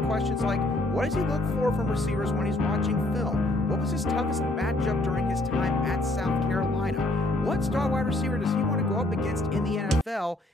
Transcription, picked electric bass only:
0.03 C2
0.40 A#1
0.76 G1
1.13 G#1
1.68 A#1
1.86 C2
2.23 D2
2.59 D#2
2.96 D2
3.33 C2
3.70 D2
4.06 D#2
4.61 D2
4.80 C2
5.16 A#1
5.52 C2
5.89 C2
6.25 A#1
6.62 G1
6.98 G#1
7.53 C2
7.71 D2
8.08 D#2
8.63 G#2
8.82 G2
9.00 F2
9.17 D#2
9.54 D2
9.91 D#2

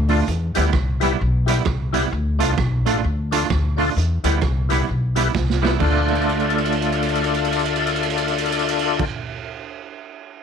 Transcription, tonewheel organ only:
0.08 D4 F4 A4
0.54 E4 G4 B4
1.00 E4 G4 B4
1.46 E4 G4 B4
1.93 E4 G4 B4
2.39 D4 F4 A4
2.85 D4 F4 A4
3.31 D4 F4 A4
3.77 D4 F4 A4
4.24 E4 G4 B4
4.69 E4 G4 B4
5.15 E4 G4 B4
5.62 E4 G4 B4
5.80 D4 F4 A4

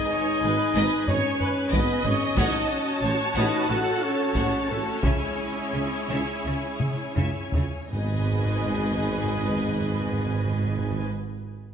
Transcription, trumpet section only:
Already playing: D#5
1.08 C#5
1.73 B4
2.05 C#5
2.36 D#5
2.69 C#5
3.36 D#5
3.69 F#5
4.02 C#5
4.70 A4
5.05 G#4
7.92 G#4

